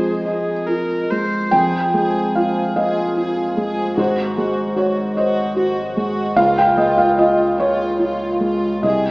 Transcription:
Already playing: F1 F2 G#3 F4 G#4 C5 D#5
0.24 G#4 D#5
0.67 F4 A#4
1.11 G#3 C5
1.51 F1 F2 G#3 F4 G#4 C5 G5
1.94 G#3 G#4
2.35 F4 G#4 F5
2.76 G#4 D#5 F5
3.17 F4 G#4
3.57 G#3 G#4
3.97 G#1 G#2 F#4 C5 D#5
4.37 G#3 F#4
4.76 F#4 C#5
5.16 F#4 C5 D#5
5.56 F#4
5.97 G#3 F#4
6.36 C#2 G#3 F4 F5
6.58 G5
6.77 G#3 F4 D#5
6.98 F5
7.18 F4 D#5
7.58 F4 C#5 D#5
7.99 F4
8.40 G#3 F4
8.82 C2 G#4 D#5 G5

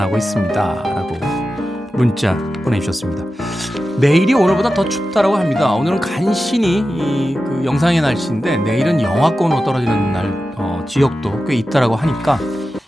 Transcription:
0.02 C#5
0.13 G#2 D#5
0.36 D5
0.49 G#3 C4 G4 D#5
0.85 G#3 C4 G4 G5
1.22 A#1 D3 G#5
1.58 G#3 A#3 D4
1.94 G#3 A#3 D4
2.30 D#2 G3
2.65 G3 C4 D#4
3.02 G3 C4 D#4
3.39 A#1
3.74 G3 C4 D#4
4.10 G3 C4 D#4 C5
4.35 D5
4.48 D#2 D#5
4.71 D5
4.83 G3 C4 D#4 C5
5.18 G3 C4 D#4 D#5
5.41 D#5
5.54 G#2 F5
5.90 F#3 G#3 A#3 C4 F4
6.26 F#3 G#3 A#3 C4 F4
6.63 C#2
6.99 F3 G3 C4 C#4 D#4
7.35 F3 G3 C4 C#4 D#4
7.71 D#2
8.06 F3 G3 C4 C#4 D#4
8.43 F3 G3 C4 C#4 D#4
8.47 C5
8.69 C#5
8.79 G#2 D#5
9.04 D5
9.14 G#3 C4 G4 D#5
9.50 G#3 C4 G4 G5
9.86 A#1 D3 G#5
10.23 G#3 A#3 D4
10.59 G#3 A#3 D4
10.95 D#2
11.32 G3 C4 D#4
11.67 G3 C4 D#4
12.03 A#1
12.39 G3 C4 D#4
12.74 G3 C4 D#4

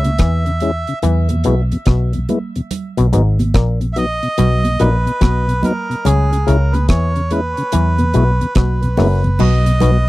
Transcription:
Already playing: C#2 E5
0.04 C#3, closed hi-hat, high conga
0.18 E2 E3, kick, cross-stick, closed hi-hat
0.46 C#3, closed hi-hat
0.60 G#3 C#4 E4, closed hi-hat
0.87 C#3, closed hi-hat
1.02 E2 E3, closed hi-hat, low conga
1.29 E2 B2, closed hi-hat, high conga
1.44 B1 B2 G#3 B3 E4, closed hi-hat
1.72 E2 B2, closed hi-hat
1.86 B1 B2, kick, cross-stick, closed hi-hat
2.13 E2 B2, closed hi-hat
2.29 G#3 B3 E4, closed hi-hat, high conga, low conga
2.56 E2 B2, closed hi-hat
2.71 closed hi-hat, low conga
2.97 B1 B2, closed hi-hat
3.13 G#1 G#2 F#3 B3 D#4, closed hi-hat
3.39 B2, closed hi-hat, high conga
3.54 A#1 A#2, kick, cross-stick, closed hi-hat
3.81 B2, closed hi-hat
3.93 F#3 B3 D#4 E5, closed hi-hat
3.98 D#5
4.23 B2, closed hi-hat
4.38 B1 B2, closed hi-hat, low conga
4.64 B2, closed hi-hat, high conga
4.79 A#1 A#2 F#3 B3 D#4 B4, closed hi-hat
5.06 B2, closed hi-hat
5.21 B1 B2, kick, cross-stick, closed hi-hat
5.48 B2, closed hi-hat
5.62 F#3 B3 D#4 A#4, closed hi-hat, high conga, low conga
5.90 B2, closed hi-hat
6.05 C#2 C#3 G#4, closed hi-hat, low conga
6.32 C#3, closed hi-hat
6.47 C#2 C#3 G#3 C#4 E4 A#4, closed hi-hat
6.72 C#3 B4, closed hi-hat, high conga
6.89 E2 E3 C#5, kick, cross-stick, closed hi-hat
7.16 C#3, closed hi-hat
7.30 G#3 C#4 E4 B4, closed hi-hat, high conga
7.57 C#3, closed hi-hat
7.72 E2 E3, closed hi-hat, low conga
7.98 E2 B2, closed hi-hat, high conga
8.14 B1 B2 G#3 B3 E4, closed hi-hat
8.41 E2 B2, closed hi-hat
8.55 B1 B2 B4, kick, cross-stick, closed hi-hat, high conga
8.83 E2 B2, closed hi-hat
8.97 F#1 F#2 G#3 B3 E4, cross-stick, open hi-hat, high conga, low conga
9.24 E2 B2, closed hi-hat, high conga
9.39 B1 B2 D#5, crash, low conga
9.66 B2, closed hi-hat
9.80 B1 B2 F#3 B3 D#4, closed hi-hat, low conga

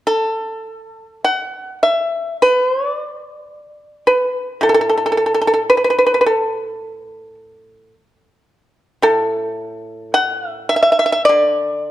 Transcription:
0.07 A4
1.24 F#5
1.83 E5
2.42 B4
2.67 C5
2.80 C#5
2.93 D5
4.07 B4
4.61 A2 A4
4.69 A4
4.74 A4
4.81 A4
4.89 A4
4.97 A4
5.06 A4
5.12 A4
5.17 A4
5.26 A4
5.34 A4
5.41 A4
5.47 A4
5.54 A4
5.70 B4
5.77 B4
5.84 B4
5.90 B4
5.99 B4
6.06 B4
6.14 B4
6.21 B4
6.26 A4
9.02 A2 A4
10.14 F#5
10.49 E5
10.69 E5
10.76 E5
10.83 E5
10.92 E5
10.99 E5
11.06 E5
11.12 E5
11.25 D5
11.29 D3

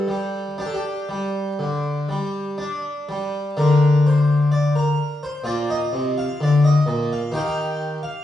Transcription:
Already playing: A4
0.08 G3
0.58 D4 G4
0.66 A4
0.74 G4
1.09 G3
1.59 D3
2.09 G3
2.58 D4
3.09 G3
3.57 D3 D4 A#4
4.07 C5
4.52 D5
4.75 A#4
5.23 C5
5.44 A#2 F4 D5
5.70 D#5
5.93 C3
6.18 F5
6.40 D3 D5
6.64 D#5
6.86 A#2
7.13 F5
7.32 D#3 G4 G5
7.38 F5
7.46 G5
8.03 F5

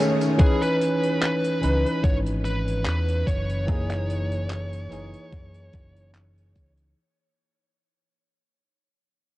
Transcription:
Already playing: D#3 A3 G#4 G#5 C#6 D#6
0.00 C#4 D#4 G#4
0.21 closed hi-hat, tambourine
0.38 E3 C#4 D#4 G#4 B4, kick, closed hi-hat
0.62 B4, closed hi-hat
0.81 closed hi-hat
1.03 closed hi-hat
1.21 B4, clap, closed hi-hat
1.44 closed hi-hat
1.61 C#2 E3 C#4 D#4 B4, closed hi-hat
1.86 closed hi-hat
2.04 G#1 C#5, kick, closed hi-hat
2.26 closed hi-hat
2.45 B4, closed hi-hat
2.68 closed hi-hat
2.85 E2 B4, clap, closed hi-hat
3.09 closed hi-hat
3.27 F#1 C#5, kick, closed hi-hat
3.50 closed hi-hat
3.67 E3 A#3 D#4 G#4, kick, closed hi-hat
3.91 clap, closed hi-hat
4.10 closed hi-hat
4.32 closed hi-hat
4.50 clap, closed hi-hat
4.73 closed hi-hat
4.90 F#1 E3 A#3 D#4 G#4, closed hi-hat
5.14 closed hi-hat
5.33 F#2, kick, closed hi-hat
5.54 closed hi-hat
5.73 F#1, kick, closed hi-hat
5.96 closed hi-hat
6.14 clap, closed hi-hat
6.38 closed hi-hat
6.55 C#2, kick, closed hi-hat
6.77 closed hi-hat

